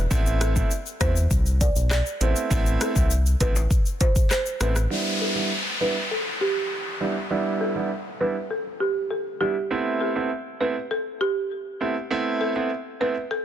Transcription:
0.11 analog synth bass A1, grand piano A3 B3 C4 E4, kick, shaker
0.26 shaker
0.41 marimba A4, cross-stick, closed hi-hat, shaker
0.56 grand piano A3 B3 C4 E4, kick, shaker
0.71 shaker
0.86 shaker
1.01 analog synth bass E2, grand piano A3 B3 C4 E4, marimba C5, kick, cross-stick, closed hi-hat, shaker
1.16 shaker
1.31 analog synth bass C2, kick, shaker
1.46 shaker
1.61 marimba D5, kick, closed hi-hat, shaker
1.76 analog synth bass B1, shaker
1.91 marimba D5, cross-stick, clap, shaker
2.06 shaker
2.21 analog synth bass A1, grand piano A3 B3 C4 E4, marimba C5, closed hi-hat, shaker
2.36 shaker
2.50 analog synth bass A1, grand piano A3 B3 C4 E4, kick, shaker
2.66 shaker
2.81 marimba A4, cross-stick, closed hi-hat, shaker
2.95 analog synth bass C2, grand piano A3 B3 C4 E4, kick, shaker
3.11 shaker
3.26 shaker
3.40 analog synth bass A1, grand piano A3 B3 C4 E4, marimba B4, kick, closed hi-hat, shaker
3.56 high timbale, shaker
3.71 kick, shaker
3.86 shaker
4.01 marimba C5, kick, closed hi-hat, high timbale, shaker
4.16 kick, shaker
4.31 marimba C5, cross-stick, clap, shaker
4.46 shaker
4.61 analog synth bass A1, grand piano A3 B3 C4 E4, marimba B4, cross-stick, closed hi-hat, shaker
4.76 cross-stick, shaker
4.90 grand piano G3 B3 D4 E4, downlifter
5.21 marimba A4
5.35 grand piano G3 B3 D4 E4
5.80 grand piano G3 B3 D4 E4, marimba B4
6.11 marimba A4
6.41 marimba G4
7.00 grand piano G3 B3 D4 E4
7.30 grand piano G3 B3 D4 E4
7.61 marimba A4
7.75 grand piano G3 B3 D4 E4
8.21 grand piano G3 B3 D4 E4, marimba B4
8.51 marimba A4
8.80 marimba G4
9.11 marimba A4
9.40 grand piano G3 B3 D4 E4, marimba G4
9.71 grand piano A3 B3 C4 E4
10.01 marimba A4
10.15 grand piano A3 B3 C4 E4
10.60 grand piano A3 B3 C4 E4, marimba B4
10.91 marimba A4
11.21 marimba G4
11.81 grand piano A3 B3 C4 E4
12.11 grand piano A3 B3 C4 E4
12.41 marimba A4
12.55 grand piano A3 B3 C4 E4
13.01 grand piano A3 B3 C4 E4, marimba B4
13.31 marimba A4

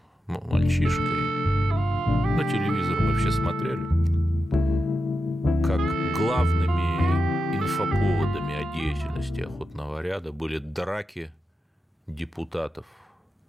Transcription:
0.51 fingered electric bass F1, reed electric piano C3 F3 A3 D4
0.85 tenor saxophone A4
0.99 muted fingered electric bass stroke
1.45 fingered electric bass G1
1.71 tenor saxophone E4
1.77 tenor saxophone F4
2.06 fingered electric bass A1, reed electric piano C3 F3 A3 D4
2.25 tenor saxophone G4
2.69 tenor saxophone A4
2.98 fingered electric bass A1, reed electric piano C#3 G3 A3 E4
3.45 muted fingered electric bass stroke
3.91 fingered electric bass E2
4.52 fingered electric bass C#2, reed electric piano C#3 G3 A3 E4
5.44 fingered electric bass D2, reed electric piano D3 F3 C4 E4
5.79 tenor saxophone A4
5.92 muted fingered electric bass stroke
6.37 fingered electric bass E2
6.68 tenor saxophone F4
6.98 fingered electric bass F2, reed electric piano D3 F3 C4 E4, tenor saxophone G4
7.61 tenor saxophone A4
7.91 fingered electric bass G1, reed electric piano D3 G3 A#3 F4, tenor saxophone G4
8.23 tenor saxophone F4
8.39 muted fingered electric bass stroke
8.80 tenor saxophone G4
8.85 fingered electric bass D2
8.90 tenor saxophone F4
9.00 tenor saxophone E4
9.09 tenor saxophone F4
9.14 fingered electric bass C2, reed electric piano C3 G3 A#3 E4
9.44 fingered electric bass A#1, reed electric piano C3 G3 A#3 C4
9.54 reed electric piano D4

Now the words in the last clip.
мальчишкой, но телевизор мы все смотрели, как главными инфоповодами о деятельности охотного ряда были драки депутатов.